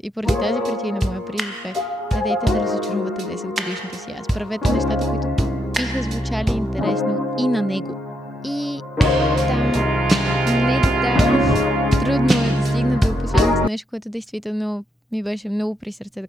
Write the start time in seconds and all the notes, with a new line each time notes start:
0.24 A#3 F4
0.28 G#4 C5, kick, closed hi-hat
0.34 C#5
0.65 closed hi-hat
1.01 kick, closed hi-hat
1.38 finger snap, closed hi-hat
1.75 G#4 F5, closed hi-hat
2.11 C5 G#5, kick, closed hi-hat
2.30 G#4 F5
2.43 G#3 D#4, kick, closed hi-hat
2.47 F4 F#4 A#4
2.53 C5
2.83 closed hi-hat
3.19 closed hi-hat
3.56 finger snap, closed hi-hat
3.93 closed hi-hat
4.29 kick, closed hi-hat
4.61 G#3 C#4, kick, closed hi-hat
4.66 C#2 D#4 E4
4.72 F4 C5
5.01 closed hi-hat
5.38 C2, kick, closed hi-hat
5.74 finger snap, closed hi-hat
6.11 closed hi-hat
6.47 C2, kick, closed hi-hat
6.78 C#3 G#3
6.83 D#4 F4
6.88 C5
8.97 C3 D#3 F3 G#3 F4 C#5, kick
9.01 C#2 D#4 F4, crash
9.07 C5
9.37 closed hi-hat
9.74 C2, closed hi-hat
10.10 snare, closed hi-hat
10.47 closed hi-hat
10.83 C2, kick, closed hi-hat
11.15 C#3 G#3, kick, closed hi-hat
11.20 C#2 D#4 F4
11.25 C#5
11.55 closed hi-hat
11.91 kick, closed hi-hat
12.28 snare, closed hi-hat
12.65 closed hi-hat
13.02 F1, kick, closed hi-hat
13.34 F#3 C#4, kick
13.38 F#1 D#4 G#4, closed hi-hat
13.43 A#4